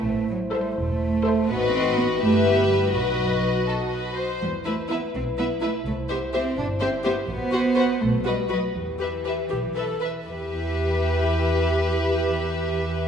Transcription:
<<
  \new Staff \with { instrumentName = "Violin section" } { \time 6/8 \key e \minor \tempo 4. = 83 r4 e''8 r4 e''8 | dis''4. e''4. | dis''2~ dis''8 r8 | r8 e''8 e''8 r8 e''8 e''8 |
r8 e''8 e''8 r8 e''8 e''8 | r8 fis''8 fis''8 r8 dis''8 dis''8 | r8 e''8 e''8 r8 e''8 e''8 | e''2.~ |
e''2. | }
  \new Staff \with { instrumentName = "Violin section" } { \time 6/8 \key e \minor r4 c''8 r4 c''8 | b'4. b'4. | b'4. a'8 b'8 c''8 | r8 b'8 b'8 r8 b'8 b'8 |
r8 c''8 c''8 r8 c''8 c''8 | r8 c''8 c''8 r8 b'8 b'8 | r8 b'8 b'8 r8 b'8 b'8 | b'2.~ |
b'2. | }
  \new Staff \with { instrumentName = "French horn section" } { \time 6/8 \key e \minor << { c''2. | b'2.~ | b'2~ b'8 r8 | b'2. |
c''2. | c''4. b'4. | b'2~ b'8 r8 | g'2.~ |
g'2. | } \\ { e'2. | dis'4. e'4. | dis'2~ dis'8 r8 | e'2.~ |
e'2. | fis'4. fis'4. | g'2~ g'8 r8 | e'2.~ |
e'2. | } >> }
  \new Staff \with { instrumentName = "Viola section" } { \time 6/8 \key e \minor r4 a'8 r4 a'8 | fis'4. g'4. | fis'2~ fis'8 r8 | r8 e'8 e'8 r8 e'8 e'8 |
r8 g'8 g'8 r8 g'8 g'8 | r8 fis'8 fis'8 r8 fis'8 fis'8 | r8 g'8 g'8 g'8 a'8 b'8 | g'2.~ |
g'2. | }
  \new Staff \with { instrumentName = "Cello section" } { \time 6/8 \key e \minor a8 fis8 g8 a4. | b8 c'8 b8 a8 b8 g8 | fis4. r4. | g8 a8 b8 c'8 b8 a8 |
a8 b8 c'8 d'8 c'8 b8 | b4. a8 g8 fis8 | e2~ e8 r8 | e2.~ |
e2. | }
  \new Staff \with { instrumentName = "Double bass section" } { \clef bass \time 6/8 \key e \minor a,,4. e,,4. | a,,4. g,,4. | b,,2~ b,,8 r8 | e,4. b,,4. |
c,4. g,,4. | a,,4. b,,4. | e,4. b,,4. | e,2.~ |
e,2. | }
>>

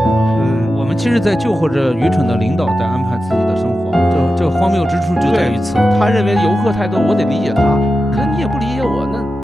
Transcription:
<<
  \new Staff \with { instrumentName = "Grand piano" } { \time 3/4 \key a \major \tempo 4 = 96 << { a''2 gis''4 | \key fis \minor fis''4 a''4 e''4 | eis''4 eis''8 eis''8 gis''4 | fis''4 gis''4 e''4 |
eis''4 gis''8 gis''8 b''4 | } \\ { cis''2~ cis''8 r8 | a'4. r4. | gis'4. r4. | b'4. r4. |
gis'4. r4. | } >> }
  \new Staff \with { instrumentName = "Grand piano" } { \time 3/4 \key a \major a,8 e8 cis'8 e8 cis'8 e'8 | \key fis \minor fis,2 <a e' fis'>4 | eis,2 <gis cis' eis'>4 | gis,2 <gis b d'>4 |
cis,2 <gis cis' eis'>4 | }
>>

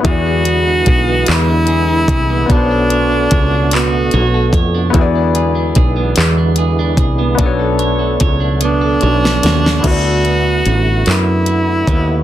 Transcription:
<<
  \new Staff \with { instrumentName = "Grand piano" } { \time 6/8 \key b \dorian \tempo 4. = 49 <b e' fis' gis' d''>2. | <b d' fis' a' c'' cis''>2. | <b e' fis' gis' d''>2. | <b d' fis' a' cis''>2. |
\key d \major <b e' fis' a' d''>2. | }
  \new Staff \with { instrumentName = "Tenor saxophone" } { \time 6/8 \key b \dorian fis'4. e'4. | d'4. fis'4 r8 | r2. | r4. d'4. |
\key d \major fis'4. e'4. | }
  \new Staff \with { instrumentName = "Clean electric guitar" } { \time 6/8 \key b \dorian e16 d'16 gis'16 d'16 gis'16 b16 e16 d'16 gis'16 d'16 gis'16 b16 | b16 a'16 cis''16 a'16 cis''16 d'16 b16 a'16 cis''16 a'16 cis''16 d'16 | e16 d'16 gis'16 d'16 gis'16 b16 e16 d'16 gis'16 d'16 gis'16 b16 | b16 a'16 cis''16 a'16 cis''16 d'16 b16 a'16 cis''16 a'16 cis''16 d'16 |
\key d \major d8 b8 e'8 b8 e'8 b8 | }
  \new Staff \with { instrumentName = "Tonewheel organ" } { \time 6/8 \key b \dorian << { <d e gis e'>2. | <b, a d' fis'>2. | <d e gis e'>2. | <b, fis a d'>2. |
\key d \major <d a e' fis'>2. | } \\ { b2. | b2.~ | b2.~ | b2. |
b2. | } >> }
  \new Staff \with { instrumentName = "Fretless electric bass" } { \clef bass \time 6/8 \key b \dorian e,4 b,,8 e,4 c,8 | b,,4 cis,4 b,,8 eis,8 | e,4 b,,8 e,4 c,8 | b,,4 cis,4 b,,8 dis,8 |
\key d \major d,4 a,,8 fis,4 dis,8 | }
  \new DrumStaff \with { instrumentName = "Drums" } \drummode { \time 6/8 <hh bd>8 hh8 <hh bd>8 <hc hh>8 hh8 <hh bd>8 | <hh bd>8 hh8 <hh bd>8 <hc hh>8 hh8 <hh bd>8 | <hh bd>8 hh8 <hh bd>8 <hc hh>8 hh8 <hh bd>8 | <hh bd>8 hh8 <hh bd>8 hh8 hh16 sn16 <hh sn>16 sn16 |
<cymc hh bd>8 hh8 hh8 <hc hh>8 hh8 <hh bd>8 | }
>>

